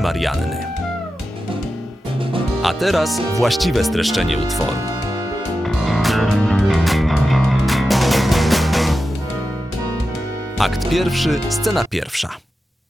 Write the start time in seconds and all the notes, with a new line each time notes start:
Already playing: C2 C3 E3 A#3 C#4 E5
0.34 E2 C3 E3 A#3 C#4 E4 G4, kick, hi-hat pedal, ride
0.39 G5
0.62 ride
0.76 F2 D#3 G#3 C4, kick, ride
0.81 F5
1.19 F2 G#2 D#3 G#3 C4, kick, hi-hat pedal, ride
1.34 snare
1.48 D3 G3 C4 F4, snare, ride
1.62 A#2 G#3 D4 G4, kick, ride
1.91 muted upright bass stroke
2.04 A#2 C3 G#3 D4 G4, snare, hi-hat pedal
2.19 snare
2.33 D#2 D3 G3 A#3 C4 D#4 F4 G4 D5 D#5, snare
2.47 A#2 D#3 A#3 D4 G4, kick, crash
2.90 F2 D3 D#3 G3 A#3 D4 G4 D#5 A#5, kick, hi-hat pedal, ride
2.94 D5
3.18 A#3 D#4 G4 A#4 D5 G5, snare, ride
3.32 D#2 D#3 A#3 D4 G4
3.59 A#3 D4 D#4 A#4, kick
3.75 D2 D#3 A#3 D4 G4, kick, hi-hat pedal, ride
3.79 D#4 A#4 D5 G5
4.03 B3 D4 F4, ride
4.07 D4 G#4 B4 F5
4.18 G1 G3 B3 F4 G#4, kick, ride
4.60 B1 G3 B3 F4 G#4, kick, hi-hat pedal, ride
4.88 ride
5.02 G2 G3 B3 F4 G#4, kick, ride
5.31 G3 B3 F4 G#4, muted upright bass stroke
5.45 F2 G3 B3 F4 G#4, kick, hi-hat pedal, ride
5.73 D#3 G3 A#3 C4 D4 D#4 F4, kick, crash
5.78 A#3 G4 D5 D#5
5.88 D#2 C3 D#3 A#3 D4
6.17 D#3 C4 D4 A#4
6.30 A#2 C3 D#3 G3 A#3 D4, kick, hi-hat pedal, ride
6.34 D#3 G4 D5 D#5 A#5
6.59 D#3 A#3 C4 D4 D#4 G4 A#4, kick, ride
6.63 D#4 D5 G5
6.73 G2 C3 D#3 A#3 D4, kick, snare, ride
7.02 G3 A#3 D#4, kick
7.07 A#3 G4 D5 D#5
7.16 C3 D#3 A#3 D4, kick, hi-hat pedal, ride
7.44 C#4 E4, ride
7.48 G#3 C#4 G#4 A#4 E5
7.59 A#2 G#3 C#4 E4, kick, ride
7.88 G#3 C#4 F#4 C#5
7.92 E4 A#4 F#5
8.01 G#2 A#2 G#3 C#4 E4, kick, hi-hat pedal, ride
8.29 G4, snare, ride
8.33 A#3 C#4 E4 A#4 C#5 G5
8.43 D#2 D#3 E3 G3 C#4 D#4 E4 G4
8.86 C#2 D#3 E3 G3 C#4 D#4 E4 A#4, kick, hi-hat pedal, ride
9.15 F#3 B3 D#4, ride
9.19 B3 F#4 A#4 D#5
9.27 B1 G#3 B3 F#4 A#4, kick, ride
9.31 A#4
9.72 A#1 D#3 F#3 G#3 A#3 B3 F#4 A#4, kick, hi-hat pedal, ride
9.77 F#4 B4 D#5 A#5
10.00 B3 D#4 F#4, kick, ride
10.05 D#4 A#4 B4 F#5
10.13 G#1 G#3 B3 F#4 A#4, ride
10.57 F#1 G#3 B3 D#4 F#4 A#4, kick, hi-hat pedal, ride
10.62 D#4 A#4 B4 F#5
10.85 G#3 C4 F4, snare, ride
10.90 D#4 G#4 C5 F5
10.99 F1 F3 C4 D#4 G#4
11.42 G#1 F3 C4 D#4 G#4, kick, hi-hat pedal, ride
11.70 ride